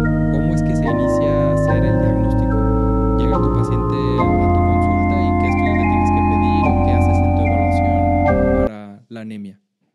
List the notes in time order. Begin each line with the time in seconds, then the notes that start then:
Already playing: G1 G2 D#3 A#3 D#4
0.05 D#5
0.88 G#1 G#2 D#3 C4 F4 D5
1.69 A1 A2 F#3 C4 D#4 C5
2.52 A4
3.35 A#1 A#2 F3 D4 F4 G#4
4.20 F1 F2 G#3 D4 F4 F5
5.48 G5
5.58 F5
5.66 D#5
5.75 F5
5.83 G#5
6.65 F1 F2 G3 B3 D4 G5
7.47 F5
8.28 D#1 D#2 G3 C4 G4 C5